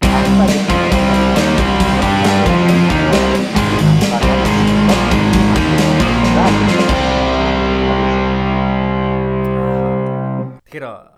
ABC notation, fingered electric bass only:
X:1
M:4/4
L:1/8
Q:1/4=136
K:Cm
V:1 name="Fingered electric bass" clef=bass
C,, C,, z F,, C,,2 E,, C,,- | C,, G,,2 F,,2 E,, C,, z | A,,, A,,, z C,, A,,,2 B,,, A,,,- | A,,, E,,2 B,,,2 A,,, F,, C,,- |
C,,8- | C,,8 |]